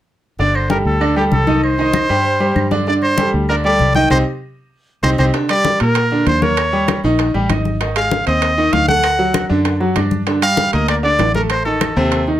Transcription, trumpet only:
0.40 0.57 D5 medium
0.55 0.70 C5 medium
0.71 0.78 A#4 medium
0.86 1.15 A4 medium
1.18 1.24 G4 medium
1.32 1.61 A4 medium
1.64 2.68 C5 loud
2.87 2.94 D5 medium
3.03 3.31 C5 loud
3.49 3.56 A#4 medium
3.64 3.93 D5 loud
3.95 4.10 G5 medium
4.11 4.18 C5 medium
5.03 5.10 C5 loud
5.19 5.26 C5 medium
5.50 5.78 D5 loud
5.82 6.24 A#4 medium
6.28 6.44 C5 loud
6.43 7.04 C#5 medium
7.96 8.25 F5 medium
8.27 8.74 D#5 medium
8.73 8.88 F5 loud
8.88 9.46 F#5 loud
10.43 10.71 F5 loud
10.73 10.88 D#5 medium
10.89 10.96 D5 medium
11.04 11.33 D5 loud
11.35 11.42 A#4 medium
11.50 11.65 C5 medium
11.65 12.23 A4 medium

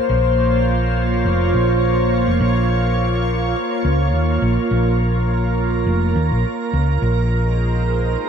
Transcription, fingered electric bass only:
0.10 1.23 A#1 loud
1.25 1.51 F1 medium
1.54 2.24 A#1 medium
2.28 2.39 F1 medium
2.40 3.53 A#1 loud
3.85 4.13 C#2 medium
4.13 4.39 D#2 loud
4.42 4.56 A#1 medium
4.71 5.84 A#1 loud
5.87 6.12 F1 medium
6.16 6.29 D#2 medium
6.32 6.43 A#1 medium
6.73 6.99 C#2 medium
7.02 8.15 A#1 loud

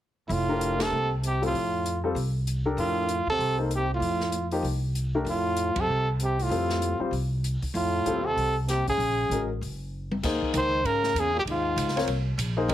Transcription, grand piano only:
0.49 0.77 A3 medium
0.49 0.78 D4 medium
0.49 0.78 G4 medium
0.49 0.78 A#4 medium
0.79 0.90 A3 medium
0.79 0.91 D4 medium
0.79 0.91 G4 medium
0.79 0.91 A#4 medium
1.42 1.53 G3 medium
1.42 1.53 C4 medium
1.42 1.53 F4 medium
1.42 1.53 A4 medium
2.04 2.15 G3 medium
2.04 2.15 C4 medium
2.04 2.15 F4 medium
2.04 2.15 A4 medium
2.66 3.07 D4 medium
2.66 3.06 G4 medium
2.66 3.06 A4 medium
2.66 3.07 A#4 medium
3.58 3.69 A#3 medium
3.58 3.69 D#4 medium
3.58 3.69 A4 medium
3.58 3.69 C5 medium
4.52 4.63 F3 medium
4.52 4.63 A#3 medium
4.52 4.63 D#4 medium
4.52 4.63 G4 medium
5.15 5.25 A3 medium
5.15 5.25 D4 medium
5.15 5.25 G4 medium
5.15 5.25 A#4 medium
6.50 6.96 G3 medium
6.50 6.96 C4 soft
6.50 6.97 F4 soft
6.50 6.97 A4 medium
7.00 7.11 G3 medium
7.00 7.11 C4 medium
7.00 7.11 F4 medium
7.00 7.11 C5 medium
8.06 8.23 G3 medium
8.06 8.23 C4 medium
8.06 8.23 F4 medium
8.06 8.23 A4 medium
9.31 9.47 G#3 soft
9.31 9.47 C#4 soft
9.31 9.48 F#4 soft
9.31 9.48 A#4 medium
10.24 10.69 A#3 medium
10.24 10.70 D#4 medium
10.24 10.70 G#4 medium
10.24 10.70 C5 medium
11.96 12.07 C4 medium
11.96 12.07 F4 medium
11.96 12.07 A#4 medium
11.96 12.07 C#5 medium
12.57 12.73 A#3 medium
12.57 12.73 D#4 medium
12.57 12.73 G#4 medium
12.57 12.73 C5 medium
12.69 12.73 G#3 medium
12.69 12.73 C#4 medium
12.69 12.73 G4 medium
12.69 12.73 A#4 medium

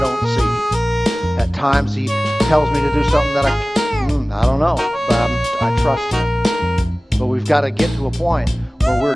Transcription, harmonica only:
0.00 0.26 G#4 medium
0.25 0.42 A#4 medium
0.41 0.76 G#4 medium
0.75 1.39 A#4 medium
2.09 2.45 C#5 medium
2.44 3.08 A#4 medium
3.11 3.42 C#5 medium
3.45 3.52 D#4 medium
3.45 3.53 F4 medium
3.45 3.76 G#4 medium
3.77 4.09 A#4 loud
4.79 4.85 D#4 medium
4.79 4.87 F#4 medium
4.79 4.98 A#4 medium
4.96 5.66 C#5 medium
5.64 5.98 A#4 medium
5.97 6.11 G#4 medium
6.13 6.21 D#4 medium
6.13 6.19 F#4 medium
6.13 6.45 A#4 medium
6.47 6.79 A#4 loud
8.83 9.03 F5 loud
9.01 9.14 E5 medium

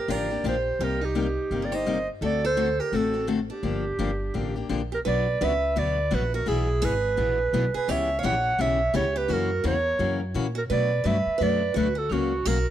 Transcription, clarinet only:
0.00 0.13 A#4 medium
0.12 0.45 D5 medium
0.48 0.85 C5 medium
0.84 1.06 A#4 medium
1.05 1.67 G4 medium
1.65 1.76 D5 medium
1.75 2.09 D#5 medium
2.25 2.43 D5 medium
2.46 2.82 C5 medium
2.80 2.97 A#4 medium
2.96 3.29 A4 medium
3.52 4.67 G4 medium
4.94 5.00 A#4 medium
5.08 5.45 D5 loud
5.44 5.80 E5 loud
5.78 6.16 D5 medium
6.15 6.34 B4 medium
6.35 6.50 A#4 medium
6.48 6.86 G#4 medium
6.85 7.75 B4 loud
7.77 7.92 B4 medium
7.91 8.21 E5 loud
8.20 8.27 F5 medium
8.25 8.63 F#5 loud
8.61 8.95 E5 loud
8.96 9.19 C#5 medium
9.17 9.34 B4 medium
9.33 9.66 A#4 loud
9.67 10.25 C#5 loud
10.58 10.64 A#4 medium
10.72 11.08 D5 loud
11.07 11.44 E5 loud
11.43 11.76 D5 loud
11.77 12.00 B4 medium
11.98 12.14 A4 medium
12.13 12.49 F#4 medium
12.47 12.71 A#4 loud

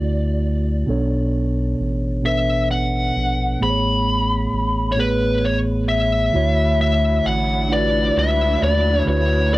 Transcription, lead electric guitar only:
2.26 2.67 E5 medium
2.71 3.64 F#5 medium
3.63 5.39 B5 medium
4.92 4.98 C#5 medium
5.00 5.45 B4 medium
5.45 5.57 C#5 medium
5.89 6.80 E5 loud
6.81 7.26 E5 loud
7.26 7.72 F#5 medium
7.73 8.18 D5 loud
8.19 8.63 E5 medium
8.63 9.08 D5 medium
9.08 9.54 C#5 loud
9.54 9.57 D5 loud

